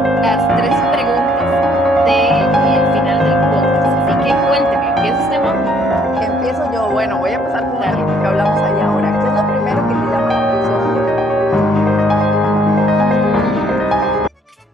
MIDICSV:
0, 0, Header, 1, 2, 480
1, 0, Start_track
1, 0, Key_signature, -4, "minor"
1, 0, Tempo, 447094
1, 546, Time_signature, 4, 2, 24, 8
1, 5344, Tempo, 479233
1, 8237, Key_signature, -4, "major"
1, 8704, Tempo, 459770
1, 11104, Tempo, 451128
1, 14984, End_track
2, 0, Start_track
2, 0, Title_t, "Grand piano"
2, 0, Program_c, 0, 0
2, 0, Control_c, 0, 64, 127
2, 0, Note_on_c, 0, 32, 63
2, 0, Note_on_c, 0, 60, 57
2, 0, Note_on_c, 0, 61, 50
2, 0, Note_on_c, 0, 72, 70
2, 0, Note_on_c, 0, 77, 63
2, 0, Note_on_c, 0, 80, 60
2, 54, Note_off_c, 0, 72, 0
2, 54, Note_on_c, 0, 72, 69
2, 135, Note_off_c, 0, 60, 0
2, 136, Note_off_c, 0, 77, 0
2, 181, Note_on_c, 0, 77, 67
2, 252, Note_off_c, 0, 72, 0
2, 296, Note_on_c, 0, 60, 60
2, 300, Note_off_c, 0, 80, 0
2, 300, Note_on_c, 0, 80, 64
2, 376, Note_off_c, 0, 77, 0
2, 415, Note_on_c, 0, 77, 65
2, 493, Note_off_c, 0, 60, 0
2, 495, Note_off_c, 0, 80, 0
2, 511, Note_off_c, 0, 32, 0
2, 513, Note_off_c, 0, 77, 0
2, 529, Note_on_c, 0, 77, 71
2, 531, Note_on_c, 0, 34, 80
2, 562, Control_c, 0, 64, 0
2, 571, Note_off_c, 0, 61, 0
2, 650, Note_on_c, 0, 61, 59
2, 650, Note_on_c, 0, 73, 65
2, 729, Note_off_c, 0, 77, 0
2, 765, Note_on_c, 0, 80, 87
2, 771, Control_c, 0, 64, 127
2, 771, Note_on_c, 0, 63, 55
2, 849, Note_off_c, 0, 61, 0
2, 849, Note_off_c, 0, 73, 0
2, 892, Note_on_c, 0, 61, 59
2, 892, Note_on_c, 0, 77, 68
2, 898, Note_off_c, 0, 63, 0
2, 967, Note_off_c, 0, 80, 0
2, 1006, Note_on_c, 0, 73, 67
2, 1091, Note_off_c, 0, 61, 0
2, 1091, Note_off_c, 0, 77, 0
2, 1142, Note_on_c, 0, 77, 63
2, 1208, Note_off_c, 0, 73, 0
2, 1255, Note_on_c, 0, 61, 59
2, 1257, Note_on_c, 0, 80, 62
2, 1336, Note_off_c, 0, 77, 0
2, 1377, Note_on_c, 0, 77, 71
2, 1453, Note_off_c, 0, 61, 0
2, 1455, Note_off_c, 0, 80, 0
2, 1470, Note_off_c, 0, 34, 0
2, 1505, Note_on_c, 0, 41, 66
2, 1508, Note_on_c, 0, 73, 71
2, 1574, Note_off_c, 0, 77, 0
2, 1634, Note_on_c, 0, 61, 64
2, 1636, Note_on_c, 0, 77, 68
2, 1698, Note_off_c, 0, 41, 0
2, 1700, Note_off_c, 0, 73, 0
2, 1751, Note_on_c, 0, 80, 67
2, 1753, Note_on_c, 0, 63, 56
2, 1822, Note_off_c, 0, 61, 0
2, 1824, Note_off_c, 0, 77, 0
2, 1870, Note_off_c, 0, 63, 0
2, 1871, Note_on_c, 0, 61, 60
2, 1871, Note_on_c, 0, 77, 63
2, 1941, Note_off_c, 0, 80, 0
2, 1989, Note_on_c, 0, 73, 70
2, 2062, Note_off_c, 0, 61, 0
2, 2062, Note_off_c, 0, 77, 0
2, 2111, Note_on_c, 0, 77, 70
2, 2181, Note_off_c, 0, 73, 0
2, 2235, Note_on_c, 0, 80, 65
2, 2239, Note_on_c, 0, 61, 61
2, 2303, Note_off_c, 0, 77, 0
2, 2348, Note_on_c, 0, 77, 68
2, 2424, Note_off_c, 0, 80, 0
2, 2426, Note_off_c, 0, 61, 0
2, 2456, Note_off_c, 0, 77, 0
2, 2472, Note_on_c, 0, 77, 70
2, 2473, Note_on_c, 0, 32, 77
2, 2485, Control_c, 0, 64, 0
2, 2588, Note_on_c, 0, 72, 67
2, 2589, Note_on_c, 0, 60, 59
2, 2655, Control_c, 0, 64, 127
2, 2661, Note_off_c, 0, 77, 0
2, 2720, Note_on_c, 0, 61, 56
2, 2726, Note_on_c, 0, 80, 91
2, 2777, Note_off_c, 0, 72, 0
2, 2778, Note_off_c, 0, 60, 0
2, 2832, Note_off_c, 0, 61, 0
2, 2839, Note_on_c, 0, 77, 68
2, 2841, Note_on_c, 0, 60, 61
2, 2906, Note_off_c, 0, 80, 0
2, 2953, Note_on_c, 0, 72, 68
2, 3022, Note_off_c, 0, 77, 0
2, 3023, Note_off_c, 0, 60, 0
2, 3069, Note_on_c, 0, 77, 63
2, 3138, Note_off_c, 0, 72, 0
2, 3190, Note_on_c, 0, 60, 59
2, 3190, Note_on_c, 0, 80, 66
2, 3256, Note_off_c, 0, 77, 0
2, 3310, Note_on_c, 0, 77, 73
2, 3375, Note_off_c, 0, 60, 0
2, 3375, Note_off_c, 0, 80, 0
2, 3392, Note_off_c, 0, 32, 0
2, 3437, Note_on_c, 0, 72, 74
2, 3441, Note_on_c, 0, 32, 70
2, 3494, Note_off_c, 0, 77, 0
2, 3552, Note_on_c, 0, 60, 60
2, 3555, Note_on_c, 0, 77, 65
2, 3617, Note_off_c, 0, 72, 0
2, 3679, Note_on_c, 0, 80, 63
2, 3682, Note_on_c, 0, 61, 51
2, 3735, Note_off_c, 0, 60, 0
2, 3736, Note_off_c, 0, 77, 0
2, 3781, Note_on_c, 0, 60, 54
2, 3783, Note_on_c, 0, 77, 62
2, 3788, Note_off_c, 0, 61, 0
2, 3858, Note_off_c, 0, 80, 0
2, 3900, Note_on_c, 0, 72, 67
2, 3970, Note_off_c, 0, 60, 0
2, 3970, Note_off_c, 0, 77, 0
2, 4013, Note_on_c, 0, 77, 63
2, 4089, Note_off_c, 0, 72, 0
2, 4129, Note_on_c, 0, 80, 68
2, 4132, Note_on_c, 0, 60, 57
2, 4207, Note_off_c, 0, 77, 0
2, 4261, Note_on_c, 0, 77, 62
2, 4325, Note_off_c, 0, 80, 0
2, 4327, Note_off_c, 0, 60, 0
2, 4353, Note_off_c, 0, 77, 0
2, 4360, Note_off_c, 0, 32, 0
2, 4369, Note_on_c, 0, 77, 64
2, 4373, Note_on_c, 0, 34, 74
2, 4398, Control_c, 0, 64, 0
2, 4500, Note_on_c, 0, 61, 59
2, 4502, Note_on_c, 0, 73, 65
2, 4563, Control_c, 0, 64, 127
2, 4568, Note_off_c, 0, 77, 0
2, 4616, Note_on_c, 0, 80, 87
2, 4618, Note_on_c, 0, 63, 53
2, 4694, Note_off_c, 0, 61, 0
2, 4695, Note_off_c, 0, 73, 0
2, 4741, Note_off_c, 0, 63, 0
2, 4748, Note_on_c, 0, 61, 51
2, 4751, Note_on_c, 0, 77, 59
2, 4812, Note_off_c, 0, 80, 0
2, 4865, Note_on_c, 0, 73, 64
2, 4938, Note_off_c, 0, 61, 0
2, 4940, Note_off_c, 0, 77, 0
2, 4985, Note_on_c, 0, 77, 58
2, 5057, Note_off_c, 0, 73, 0
2, 5098, Note_on_c, 0, 80, 56
2, 5105, Note_on_c, 0, 61, 53
2, 5177, Note_off_c, 0, 77, 0
2, 5223, Note_on_c, 0, 77, 63
2, 5294, Note_off_c, 0, 80, 0
2, 5298, Note_off_c, 0, 61, 0
2, 5315, Note_off_c, 0, 34, 0
2, 5333, Note_on_c, 0, 79, 83
2, 5336, Note_on_c, 0, 34, 69
2, 5345, Note_off_c, 0, 77, 0
2, 5366, Control_c, 0, 64, 0
2, 5450, Note_on_c, 0, 61, 49
2, 5450, Note_on_c, 0, 73, 55
2, 5520, Control_c, 0, 64, 127
2, 5522, Note_off_c, 0, 79, 0
2, 5564, Note_on_c, 0, 63, 42
2, 5564, Note_on_c, 0, 79, 55
2, 5638, Note_off_c, 0, 61, 0
2, 5638, Note_off_c, 0, 73, 0
2, 5671, Note_on_c, 0, 73, 53
2, 5675, Note_on_c, 0, 61, 45
2, 5684, Note_off_c, 0, 63, 0
2, 5753, Note_off_c, 0, 79, 0
2, 5787, Note_off_c, 0, 34, 0
2, 5796, Note_off_c, 0, 73, 0
2, 5798, Note_off_c, 0, 61, 0
2, 5800, Note_on_c, 0, 76, 55
2, 5802, Note_on_c, 0, 36, 64
2, 5822, Control_c, 0, 64, 0
2, 5910, Note_on_c, 0, 72, 55
2, 5912, Note_on_c, 0, 60, 49
2, 5991, Control_c, 0, 64, 127
2, 5992, Note_off_c, 0, 76, 0
2, 6033, Note_on_c, 0, 61, 40
2, 6037, Note_on_c, 0, 82, 65
2, 6109, Note_off_c, 0, 72, 0
2, 6110, Note_off_c, 0, 60, 0
2, 6159, Note_off_c, 0, 61, 0
2, 6163, Note_on_c, 0, 76, 52
2, 6167, Note_on_c, 0, 60, 46
2, 6234, Note_off_c, 0, 82, 0
2, 6270, Note_off_c, 0, 36, 0
2, 6270, Note_on_c, 0, 41, 58
2, 6273, Note_on_c, 0, 77, 55
2, 6286, Note_off_c, 0, 76, 0
2, 6288, Note_off_c, 0, 60, 0
2, 6308, Control_c, 0, 64, 0
2, 6407, Note_on_c, 0, 60, 43
2, 6410, Note_on_c, 0, 72, 50
2, 6478, Note_off_c, 0, 77, 0
2, 6478, Control_c, 0, 64, 127
2, 6535, Note_on_c, 0, 80, 65
2, 6537, Note_on_c, 0, 61, 41
2, 6606, Note_off_c, 0, 60, 0
2, 6608, Note_off_c, 0, 72, 0
2, 6659, Note_off_c, 0, 61, 0
2, 6662, Note_on_c, 0, 60, 46
2, 6664, Note_on_c, 0, 77, 48
2, 6731, Note_off_c, 0, 80, 0
2, 6795, Note_on_c, 0, 72, 51
2, 6855, Note_off_c, 0, 60, 0
2, 6856, Note_off_c, 0, 77, 0
2, 6914, Note_on_c, 0, 77, 46
2, 6981, Note_off_c, 0, 72, 0
2, 7025, Note_on_c, 0, 80, 52
2, 7032, Note_on_c, 0, 60, 43
2, 7101, Note_off_c, 0, 77, 0
2, 7148, Note_on_c, 0, 77, 50
2, 7217, Note_off_c, 0, 80, 0
2, 7220, Note_off_c, 0, 60, 0
2, 7226, Note_off_c, 0, 41, 0
2, 7272, Note_on_c, 0, 48, 46
2, 7273, Note_on_c, 0, 72, 52
2, 7340, Note_off_c, 0, 77, 0
2, 7393, Note_on_c, 0, 77, 49
2, 7395, Note_on_c, 0, 60, 45
2, 7463, Note_off_c, 0, 48, 0
2, 7464, Note_off_c, 0, 72, 0
2, 7506, Note_on_c, 0, 80, 48
2, 7510, Note_on_c, 0, 61, 39
2, 7585, Note_off_c, 0, 77, 0
2, 7586, Note_off_c, 0, 60, 0
2, 7629, Note_on_c, 0, 77, 47
2, 7631, Note_off_c, 0, 61, 0
2, 7631, Note_on_c, 0, 60, 44
2, 7702, Note_off_c, 0, 80, 0
2, 7749, Note_on_c, 0, 72, 49
2, 7824, Note_off_c, 0, 77, 0
2, 7825, Note_off_c, 0, 60, 0
2, 7868, Note_on_c, 0, 77, 50
2, 7945, Note_off_c, 0, 72, 0
2, 7993, Note_on_c, 0, 80, 45
2, 7997, Note_on_c, 0, 60, 43
2, 8066, Note_off_c, 0, 77, 0
2, 8126, Note_on_c, 0, 77, 44
2, 8188, Note_off_c, 0, 80, 0
2, 8190, Note_off_c, 0, 60, 0
2, 8232, Note_on_c, 0, 32, 65
2, 8241, Note_off_c, 0, 77, 0
2, 8244, Note_on_c, 0, 44, 66
2, 8255, Control_c, 0, 64, 0
2, 8350, Note_on_c, 0, 51, 54
2, 8420, Control_c, 0, 64, 127
2, 8455, Note_on_c, 0, 63, 58
2, 8540, Note_off_c, 0, 51, 0
2, 8581, Note_on_c, 0, 72, 55
2, 8650, Note_off_c, 0, 63, 0
2, 8703, Note_on_c, 0, 75, 61
2, 8773, Note_off_c, 0, 72, 0
2, 8831, Note_on_c, 0, 80, 79
2, 8897, Note_off_c, 0, 75, 0
2, 8948, Note_on_c, 0, 72, 57
2, 9021, Note_off_c, 0, 80, 0
2, 9083, Note_on_c, 0, 68, 62
2, 9139, Note_off_c, 0, 72, 0
2, 9154, Note_off_c, 0, 32, 0
2, 9161, Note_off_c, 0, 44, 0
2, 9204, Note_on_c, 0, 44, 67
2, 9266, Note_off_c, 0, 68, 0
2, 9320, Note_on_c, 0, 51, 54
2, 9428, Note_on_c, 0, 63, 57
2, 9503, Note_off_c, 0, 51, 0
2, 9551, Note_on_c, 0, 72, 58
2, 9615, Note_off_c, 0, 63, 0
2, 9662, Note_on_c, 0, 75, 59
2, 9736, Note_off_c, 0, 72, 0
2, 9775, Note_on_c, 0, 80, 66
2, 9851, Note_off_c, 0, 75, 0
2, 9908, Note_on_c, 0, 72, 60
2, 9969, Note_off_c, 0, 80, 0
2, 10027, Note_on_c, 0, 68, 57
2, 10097, Note_off_c, 0, 72, 0
2, 10123, Note_off_c, 0, 44, 0
2, 10134, Note_on_c, 0, 34, 66
2, 10145, Note_off_c, 0, 68, 0
2, 10146, Note_on_c, 0, 46, 70
2, 10160, Control_c, 0, 64, 0
2, 10262, Note_on_c, 0, 58, 53
2, 10345, Control_c, 0, 64, 127
2, 10395, Note_on_c, 0, 63, 62
2, 10458, Note_off_c, 0, 58, 0
2, 10514, Note_on_c, 0, 73, 59
2, 10584, Note_off_c, 0, 63, 0
2, 10640, Note_on_c, 0, 75, 64
2, 10703, Note_off_c, 0, 73, 0
2, 10762, Note_on_c, 0, 79, 76
2, 10826, Note_off_c, 0, 75, 0
2, 10881, Note_on_c, 0, 73, 55
2, 10946, Note_off_c, 0, 79, 0
2, 10997, Note_on_c, 0, 67, 60
2, 11064, Note_off_c, 0, 73, 0
2, 11072, Note_off_c, 0, 34, 0
2, 11078, Note_off_c, 0, 46, 0
2, 11116, Note_on_c, 0, 46, 66
2, 11183, Note_off_c, 0, 67, 0
2, 11226, Note_on_c, 0, 58, 56
2, 11340, Note_on_c, 0, 63, 60
2, 11417, Note_off_c, 0, 58, 0
2, 11457, Note_on_c, 0, 73, 60
2, 11533, Note_off_c, 0, 63, 0
2, 11576, Note_on_c, 0, 75, 64
2, 11651, Note_off_c, 0, 73, 0
2, 11687, Note_on_c, 0, 79, 63
2, 11770, Note_off_c, 0, 75, 0
2, 11813, Note_on_c, 0, 73, 63
2, 11886, Note_off_c, 0, 79, 0
2, 11929, Note_on_c, 0, 67, 62
2, 12009, Note_off_c, 0, 73, 0
2, 12038, Note_off_c, 0, 46, 0
2, 12048, Note_on_c, 0, 32, 69
2, 12055, Note_off_c, 0, 67, 0
2, 12064, Note_on_c, 0, 44, 75
2, 12078, Control_c, 0, 64, 0
2, 12174, Note_on_c, 0, 51, 55
2, 12266, Control_c, 0, 64, 127
2, 12303, Note_on_c, 0, 63, 61
2, 12369, Note_off_c, 0, 51, 0
2, 12422, Note_on_c, 0, 72, 60
2, 12493, Note_off_c, 0, 63, 0
2, 12546, Note_on_c, 0, 75, 65
2, 12612, Note_off_c, 0, 72, 0
2, 12668, Note_on_c, 0, 80, 77
2, 12733, Note_off_c, 0, 75, 0
2, 12783, Note_on_c, 0, 72, 62
2, 12854, Note_off_c, 0, 80, 0
2, 12912, Note_on_c, 0, 68, 66
2, 12973, Note_off_c, 0, 72, 0
2, 12983, Note_off_c, 0, 32, 0
2, 12991, Note_off_c, 0, 44, 0
2, 13029, Note_on_c, 0, 44, 67
2, 13098, Note_off_c, 0, 68, 0
2, 13148, Note_on_c, 0, 51, 56
2, 13270, Note_on_c, 0, 63, 60
2, 13338, Note_off_c, 0, 51, 0
2, 13385, Note_on_c, 0, 72, 60
2, 13458, Note_off_c, 0, 63, 0
2, 13498, Note_on_c, 0, 75, 71
2, 13576, Note_off_c, 0, 72, 0
2, 13624, Note_on_c, 0, 80, 67
2, 13692, Note_off_c, 0, 75, 0
2, 13739, Note_on_c, 0, 72, 65
2, 13816, Note_off_c, 0, 80, 0
2, 13870, Note_on_c, 0, 68, 63
2, 13934, Note_off_c, 0, 72, 0
2, 13960, Note_off_c, 0, 44, 0
2, 13987, Note_off_c, 0, 68, 0
2, 13988, Note_on_c, 0, 36, 77
2, 14003, Control_c, 0, 64, 0
2, 14103, Note_on_c, 0, 48, 59
2, 14176, Control_c, 0, 64, 127
2, 14228, Note_on_c, 0, 63, 63
2, 14295, Note_off_c, 0, 48, 0
2, 14359, Note_on_c, 0, 72, 64
2, 14416, Note_off_c, 0, 63, 0
2, 14477, Note_on_c, 0, 75, 70
2, 14542, Note_off_c, 0, 72, 0
2, 14596, Note_on_c, 0, 80, 87
2, 14661, Note_off_c, 0, 75, 0
2, 14714, Note_on_c, 0, 72, 61
2, 14782, Note_off_c, 0, 80, 0
2, 14828, Note_on_c, 0, 68, 68
2, 14902, Note_off_c, 0, 72, 0
2, 14918, Note_off_c, 0, 36, 0
2, 14950, Note_on_c, 0, 36, 68
2, 14984, Note_off_c, 0, 36, 0
2, 14984, Note_off_c, 0, 68, 0
2, 14984, End_track
0, 0, End_of_file